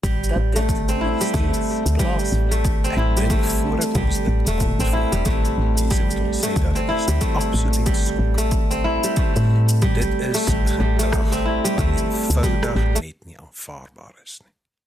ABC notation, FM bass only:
X:1
M:4/4
L:1/16
Q:"Swing 16ths" 1/4=92
K:Am
V:1 name="FM bass" clef=bass
A,,,2 A,,,4- A,,, z D,, z2 D,, z2 A,,,2- | A,,,2 A,,,4- A,,, z C,, z A,,, E,,,2 A,,,2 E,,, | A,,,2 A,,,4- A,,, z D,, z2 D,, z2 A,,,2- | A,,,2 A,,,4- A,,, z2 A,,4 A,,, z2 |
A,,,2 A,,,4- A,,, z D,, z2 D,, z2 A,,,2 |]